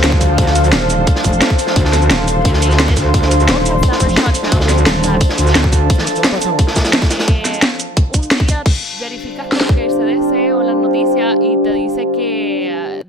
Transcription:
0.00 0.37 D2 medium
0.00 5.86 F3 medium
0.00 5.86 D4 medium
0.00 5.86 A4 medium
0.00 5.86 C5 medium
0.00 7.28 F5 medium
0.00 1.40 A5 medium
0.00 snare loud
0.00 closed hi-hat medium
0.00 closed hi-hat loud
0.12 kick loud
0.21 kick medium
0.21 closed hi-hat medium
0.21 open hi-hat medium
0.21 shaker medium
0.38 0.71 D2 loud
0.38 kick loud
0.38 closed hi-hat loud
0.38 closed hi-hat medium
0.47 snare medium
0.55 closed hi-hat medium
0.55 shaker medium
0.64 closed hi-hat soft
0.64 shaker soft
0.73 1.06 D#1 loud
0.73 snare loud
0.73 closed hi-hat medium
0.73 closed hi-hat loud
0.90 closed hi-hat medium
0.90 shaker medium
1.07 kick loud
1.07 closed hi-hat medium
1.07 closed hi-hat loud
1.16 snare medium
1.24 1.40 F1 loud
1.24 kick medium
1.24 closed hi-hat medium
1.24 shaker medium
1.33 shaker soft
1.38 4.15 C6 medium
1.42 snare loud
1.42 closed hi-hat loud
1.42 closed hi-hat medium
1.50 kick loud
1.50 closed hi-hat soft
1.59 closed hi-hat medium
1.59 open hi-hat medium
1.59 shaker medium
1.67 snare medium
1.76 2.09 D2 loud
1.76 kick loud
1.76 closed hi-hat medium
1.85 snare medium
1.93 snare soft
1.93 closed hi-hat medium
1.93 shaker medium
2.02 shaker soft
2.10 2.44 D#1 medium
2.10 snare loud
2.10 closed hi-hat medium
2.28 closed hi-hat medium
2.28 shaker medium
2.45 2.95 D2 loud
2.45 kick loud
2.45 closed hi-hat medium
2.54 snare medium
2.62 closed hi-hat medium
2.62 shaker medium
2.71 snare soft
2.71 shaker soft
2.79 snare loud
2.79 closed hi-hat medium
2.88 kick loud
2.88 snare medium
2.96 3.13 D2 loud
2.96 kick medium
2.96 snare soft
2.96 closed hi-hat medium
2.96 open hi-hat medium
2.96 shaker medium
3.14 3.47 D2 loud
3.14 kick loud
3.14 closed hi-hat medium
3.22 snare medium
3.31 closed hi-hat medium
3.31 shaker medium
3.40 closed hi-hat soft
3.40 shaker soft
3.48 3.82 D#1 medium
3.48 snare loud
3.48 closed hi-hat medium
3.66 closed hi-hat medium
3.66 shaker medium
3.83 kick loud
3.83 closed hi-hat medium
3.92 snare medium
4.00 4.16 F1 loud
4.00 kick medium
4.00 closed hi-hat medium
4.00 shaker medium
4.09 shaker soft
4.14 6.91 A5 medium
4.14 snare loud
4.14 closed hi-hat medium
4.18 snare loud
4.18 closed hi-hat loud
4.26 kick loud
4.26 closed hi-hat soft
4.34 closed hi-hat medium
4.34 open hi-hat medium
4.34 shaker medium
4.43 snare medium
4.52 4.85 D2 loud
4.52 kick loud
4.52 closed hi-hat medium
4.60 snare medium
4.68 snare soft
4.68 closed hi-hat medium
4.68 shaker medium
4.78 shaker soft
4.86 5.20 D#1 loud
4.86 snare loud
4.86 closed hi-hat medium
5.04 closed hi-hat medium
5.04 shaker medium
5.20 kick loud
5.20 closed hi-hat medium
5.29 snare medium
5.38 5.54 D2 loud
5.38 closed hi-hat medium
5.38 shaker medium
5.47 snare soft
5.47 shaker soft
5.55 5.89 D2 loud
5.55 snare medium
5.55 snare loud
5.55 closed hi-hat medium
5.64 kick loud
5.72 kick medium
5.72 closed hi-hat medium
5.72 open hi-hat medium
5.72 shaker medium
5.90 kick loud
5.90 closed hi-hat medium
5.98 snare medium
6.07 closed hi-hat medium
6.07 shaker medium
6.16 closed hi-hat soft
6.16 shaker soft
6.24 snare loud
6.24 closed hi-hat loud
6.24 closed hi-hat medium
6.41 closed hi-hat medium
6.41 shaker medium
6.59 kick loud
6.59 closed hi-hat medium
6.67 snare medium
6.76 kick medium
6.76 snare loud
6.76 closed hi-hat medium
6.76 shaker medium
6.85 snare loud
6.85 closed hi-hat medium
6.85 shaker soft
6.93 snare loud
6.93 closed hi-hat loud
6.93 closed hi-hat medium
7.01 kick loud
7.01 snare loud
7.01 closed hi-hat medium
7.11 snare loud
7.11 closed hi-hat medium
7.11 open hi-hat medium
7.11 shaker medium
7.19 snare loud
7.19 closed hi-hat medium
7.28 kick loud
7.28 closed hi-hat loud
7.45 snare soft
7.45 closed hi-hat medium
7.45 shaker medium
7.54 shaker soft
7.62 snare loud
7.62 closed hi-hat loud
7.80 closed hi-hat medium
7.80 shaker medium
7.97 kick loud
7.97 closed hi-hat loud
8.14 kick medium
8.14 closed hi-hat medium
8.14 shaker medium
8.23 shaker soft
8.31 snare loud
8.31 closed hi-hat loud
8.40 kick loud
8.49 kick medium
8.49 open hi-hat medium
8.49 shaker medium
8.66 12.18 D4 medium
8.66 kick loud
8.66 crash medium
8.71 12.18 G4 medium
8.76 12.18 C5 medium
8.82 12.18 F5 medium
8.87 12.18 A5 medium
9.52 snare medium
9.61 snare medium
9.69 kick medium

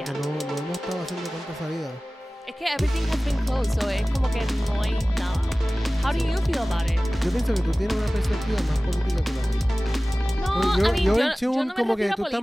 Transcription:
0.00 2.75 C3 medium
0.00 2.75 G3 medium
0.00 2.77 C4 medium
0.00 riser medium
0.06 kick loud
0.06 closed hi-hat loud
0.15 0.20 A3 medium
0.15 0.20 E4 medium
0.15 0.20 A4 loud
0.23 kick loud
0.23 closed hi-hat medium
0.40 kick loud
0.40 closed hi-hat medium
0.49 0.55 A3 medium
0.49 0.55 E4 medium
0.49 0.55 A4 loud
0.57 kick loud
0.57 closed hi-hat medium
0.74 kick loud
0.74 closed hi-hat loud
0.83 0.89 A3 medium
0.83 0.89 E4 medium
0.83 0.89 A4 loud
0.91 kick loud
0.91 closed hi-hat medium
1.08 kick loud
1.08 closed hi-hat loud
1.17 1.23 A3 medium
1.17 1.23 E4 medium
1.17 1.23 A4 loud
1.26 kick loud
1.26 closed hi-hat medium
2.79 3.29 A1 loud
2.79 11.17 C3 medium
2.79 11.17 A3 medium
2.79 8.22 E4 medium
2.79 kick loud
2.79 closed hi-hat loud
2.79 crash loud
2.88 2.93 A3 medium
2.88 2.93 E4 medium
2.88 2.93 A4 loud
2.96 closed hi-hat medium
3.05 cross-stick medium
3.13 snare loud
3.13 closed hi-hat loud
3.22 closed hi-hat soft
3.30 4.65 A1 loud
3.30 closed hi-hat medium
3.39 cross-stick medium
3.47 closed hi-hat loud
3.56 cross-stick soft
3.64 closed hi-hat medium
3.73 kick loud
3.81 snare loud
3.81 closed hi-hat loud
3.90 closed hi-hat soft
3.98 cross-stick medium
3.98 closed hi-hat medium
4.07 closed hi-hat soft
4.15 kick loud
4.15 closed hi-hat medium
4.24 5.58 A3 medium
4.24 5.58 E4 medium
4.24 5.58 A4 medium
4.32 closed hi-hat medium
4.41 cross-stick medium
4.41 snare soft
4.49 snare loud
4.49 closed hi-hat medium
4.58 closed hi-hat soft
4.66 4.99 A#1 loud
4.66 closed hi-hat medium
4.75 cross-stick medium
4.84 closed hi-hat medium
4.92 cross-stick soft
5.01 5.33 A1 loud
5.01 kick medium
5.01 closed hi-hat medium
5.18 snare loud
5.18 closed hi-hat loud
5.26 closed hi-hat soft
5.35 5.50 E2 loud
5.35 kick loud
5.35 closed hi-hat medium
5.43 closed hi-hat soft
5.52 6.01 A1 loud
5.52 kick loud
5.52 closed hi-hat medium
5.60 5.66 A3 medium
5.60 5.66 E4 medium
5.60 5.66 A4 loud
5.69 closed hi-hat medium
5.77 cross-stick medium
5.86 snare loud
5.86 closed hi-hat medium
5.94 closed hi-hat soft
6.03 7.38 A1 loud
6.03 closed hi-hat medium
6.11 cross-stick medium
6.20 closed hi-hat medium
6.28 cross-stick soft
6.37 closed hi-hat medium
6.45 kick loud
6.54 snare loud
6.54 closed hi-hat medium
6.63 closed hi-hat soft
6.71 cross-stick medium
6.71 closed hi-hat medium
6.80 closed hi-hat soft
6.88 kick loud
6.88 closed hi-hat medium
6.97 8.06 A3 medium
6.97 8.06 E4 medium
6.97 8.06 A4 medium
7.05 closed hi-hat medium
7.14 kick medium
7.14 cross-stick medium
7.14 snare soft
7.22 snare loud
7.22 closed hi-hat medium
7.31 closed hi-hat soft
7.39 7.89 A1 loud
7.39 closed hi-hat medium
7.48 cross-stick soft
7.56 closed hi-hat medium
7.65 cross-stick soft
7.73 kick medium
7.73 closed hi-hat medium
7.90 8.23 A1 medium
7.90 snare loud
7.90 closed hi-hat medium
7.99 closed hi-hat soft
8.07 8.17 A3 medium
8.07 8.17 E4 medium
8.07 8.17 A4 loud
8.07 kick loud
8.07 closed hi-hat medium
8.16 closed hi-hat soft
8.24 8.74 A1 loud
8.24 11.17 G4 medium
8.24 kick loud
8.24 closed hi-hat medium
8.33 8.39 A3 medium
8.33 8.39 E4 medium
8.33 8.39 A4 loud
8.42 closed hi-hat medium
8.50 cross-stick medium
8.59 snare loud
8.59 closed hi-hat medium
8.67 closed hi-hat soft
8.76 10.11 A1 loud
8.76 closed hi-hat medium
8.84 cross-stick soft
8.93 closed hi-hat medium
9.01 cross-stick soft
9.10 closed hi-hat medium
9.18 kick loud
9.27 snare loud
9.27 closed hi-hat medium
9.35 closed hi-hat soft
9.44 cross-stick medium
9.44 closed hi-hat medium
9.52 closed hi-hat soft
9.61 kick loud
9.61 closed hi-hat medium
9.69 11.04 A3 medium
9.69 11.04 E4 medium
9.69 11.04 A4 medium
9.78 closed hi-hat medium
9.86 cross-stick medium
9.86 snare soft
9.95 snare loud
9.95 closed hi-hat medium
10.03 closed hi-hat soft
10.12 10.45 A#1 loud
10.12 closed hi-hat medium
10.21 cross-stick soft
10.29 closed hi-hat medium
10.38 cross-stick soft
10.46 10.79 A1 loud
10.46 kick medium
10.46 closed hi-hat medium
10.63 snare loud
10.63 closed hi-hat medium
10.72 closed hi-hat soft
10.80 10.96 E2 loud
10.80 kick loud
10.80 closed hi-hat medium
10.89 closed hi-hat soft
10.97 11.17 A1 loud
10.97 kick loud
10.97 closed hi-hat loud
11.06 11.11 A3 medium
11.06 11.11 E4 medium
11.06 11.11 A4 loud

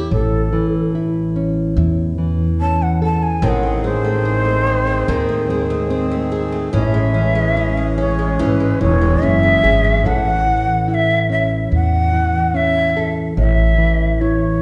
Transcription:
0.00 0.52 E3 medium
0.00 0.11 E4 soft
0.00 0.11 G4 medium
0.11 1.73 A1 medium
0.11 3.37 A2 medium
0.11 0.92 A4 medium
0.53 2.17 E3 medium
0.95 1.77 E4 medium
1.36 2.60 C#4 medium
1.77 3.38 E2 medium
1.77 3.38 E4 soft
2.18 3.42 E3 medium
2.61 3.38 C#4 medium
2.61 2.84 A5 medium
2.82 3.00 F#5 medium
3.02 3.38 A4 medium
3.02 3.24 A5 medium
3.23 3.45 G#5 medium
3.42 5.04 A1 loud
3.42 6.69 A2 medium
3.42 5.07 D#3 medium
3.42 6.70 D#3 medium
3.42 3.83 C4 medium
3.42 6.70 C4 medium
3.42 10.01 G#4 medium
3.42 3.50 G5 medium
3.49 3.83 F#5 medium
3.63 4.03 A3 soft
3.84 5.48 G#3 medium
3.84 4.24 C4 medium
3.84 6.28 C5 loud
4.05 4.44 A3 medium
4.25 4.65 C4 medium
4.25 5.08 D#4 medium
4.45 4.86 A3 medium
4.67 5.08 C4 medium
4.67 5.89 C4 medium
4.87 5.28 A3 medium
5.08 6.69 D#2 medium
5.08 6.72 D#3 medium
5.08 5.49 C4 medium
5.08 6.69 D#4 medium
5.29 5.69 A3 medium
5.50 6.68 G#3 medium
5.50 5.89 C4 medium
5.70 6.10 A3 medium
5.90 6.68 C4 medium
5.90 6.30 C4 medium
6.11 6.51 A3 medium
6.32 6.73 C4 medium
6.32 6.68 G#4 medium
6.52 6.81 A3 medium
6.73 8.35 A1 medium
6.73 10.00 A2 medium
6.73 8.38 E3 medium
6.73 10.01 E3 medium
6.73 10.01 C#4 medium
6.73 7.13 C#4 medium
6.73 7.95 E5 medium
6.94 7.34 G#3 medium
7.14 8.80 E3 medium
7.14 7.56 C#4 medium
7.35 7.76 G#3 medium
7.56 7.96 C#4 medium
7.56 8.38 E4 medium
7.77 8.18 G#3 medium
7.98 8.39 C#4 medium
7.98 9.22 C#4 medium
7.98 8.42 C#5 medium
8.19 8.59 G#3 medium
8.39 8.78 G#1 medium
8.39 10.13 E3 medium
8.39 8.79 C#4 medium
8.39 10.00 E4 soft
8.39 8.47 C5 medium
8.46 8.80 B4 medium
8.60 9.00 G#3 medium
8.81 9.18 E1 medium
8.81 10.03 E3 medium
8.81 9.22 C#4 medium
8.81 9.25 C#5 medium
9.01 9.42 G#3 medium
9.22 9.59 F#1 medium
9.22 10.00 C#4 medium
9.22 9.63 C#4 medium
9.22 10.07 E5 medium
9.43 9.83 G#3 medium
9.63 10.01 G#1 medium
9.63 10.13 C#4 medium
9.63 10.00 G#4 medium
9.84 10.13 G#3 medium
10.03 11.68 A1 medium
10.03 13.31 A2 medium
10.03 10.46 E3 medium
10.03 11.29 C#4 medium
10.03 10.87 E4 medium
10.03 12.95 A4 medium
10.03 10.90 F#5 medium
10.46 12.11 E3 medium
10.88 11.71 E4 medium
10.88 10.95 F#5 medium
10.94 11.31 E5 loud
11.30 12.53 C#4 medium
11.30 11.69 E5 medium
11.71 13.34 E2 medium
11.71 13.32 E4 medium
11.71 12.58 F#5 medium
12.13 13.77 E3 medium
12.54 13.32 C#4 medium
12.54 13.11 E5 medium
12.97 13.33 A4 medium
13.37 14.61 A1 medium
13.37 14.61 A2 medium
13.37 14.22 E5 medium
13.78 14.61 E3 medium
14.21 14.61 E4 medium
14.21 14.61 C#5 medium

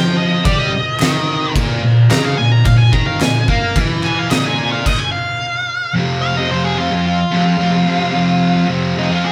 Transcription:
0.00 0.44 F3 medium
0.00 0.16 G5 loud
0.17 0.44 D#5 loud
0.45 0.72 G3 loud
0.45 0.59 D5 loud
0.45 kick loud
0.45 crash medium
0.59 0.70 D#5 medium
0.71 1.52 D#5 medium
0.71 muted distorted electric guitar stroke medium
1.00 1.55 D#3 loud
1.00 snare loud
1.00 clap medium
1.00 crash medium
1.56 1.82 A#2 loud
1.56 kick loud
1.56 crash medium
1.83 2.05 A#2 medium
2.09 2.37 C#3 loud
2.09 2.24 A#5 loud
2.09 snare loud
2.09 clap medium
2.09 crash medium
2.24 2.37 F5 medium
2.37 2.60 A#2 medium
2.37 2.51 G#5 medium
2.52 2.65 A#5 medium
2.65 2.88 A#2 medium
2.65 2.77 F5 medium
2.65 kick loud
2.65 crash medium
2.78 2.92 G#5 medium
2.92 3.20 D#3 loud
2.92 3.06 A#5 medium
2.92 kick loud
3.07 3.20 F5 medium
3.20 3.43 A#2 medium
3.20 3.48 G#5 loud
3.20 snare loud
3.20 clap medium
3.20 crash medium
3.48 3.75 A#3 loud
3.48 3.76 F5 loud
3.48 kick medium
3.76 4.30 E3 loud
3.76 kick loud
3.76 crash medium
4.03 4.19 G#5 loud
4.03 clap medium
4.19 4.31 F5 loud
4.30 4.85 A#2 loud
4.30 4.44 D#5 loud
4.30 snare loud
4.30 clap medium
4.30 crash medium
4.46 4.57 G#5 medium
4.59 4.71 G#5 loud
4.72 4.85 F5 medium
4.85 4.99 D#5 medium
4.85 kick loud
4.85 crash loud
4.99 5.11 G#5 medium
5.12 5.92 F5 loud
5.94 6.48 F2 loud
5.94 6.38 C3 loud
5.94 6.35 F3 loud
6.22 6.36 F5 loud
6.35 6.49 C3 medium
6.35 6.52 F3 medium
6.35 6.51 D#5 medium
6.49 6.76 F2 medium
6.49 6.77 C3 loud
6.49 6.79 F3 loud
6.49 6.64 C5 medium
6.64 6.78 G#4 medium
6.76 7.18 F2 loud
6.76 6.90 C3 loud
6.76 6.89 F3 medium
6.76 7.05 F4 loud
6.91 muted distorted electric guitar stroke medium
7.06 8.66 F4 loud
7.31 7.57 F2 medium
7.31 7.44 C3 loud
7.31 7.44 F3 loud
7.45 muted distorted electric guitar stroke medium
7.58 7.84 F2 medium
7.58 7.74 C3 loud
7.58 7.71 F3 loud
7.72 7.85 C3 medium
7.72 7.87 F3 medium
7.85 8.10 F2 medium
7.85 8.01 C3 medium
7.85 7.97 F3 medium
7.99 8.12 C3 medium
7.99 8.14 F3 medium
8.11 8.66 F2 loud
8.11 8.56 C3 loud
8.11 8.52 F3 loud
8.53 8.68 C3 medium
8.53 8.69 F3 medium
8.67 8.95 F2 loud
8.67 8.96 C3 loud
8.67 8.99 F3 loud
8.96 9.32 F2 medium
8.96 9.09 C3 medium
8.96 9.08 F3 loud
8.96 9.12 D#4 medium
9.10 9.25 F4 medium
9.10 muted distorted electric guitar stroke medium
9.24 9.32 G#4 medium

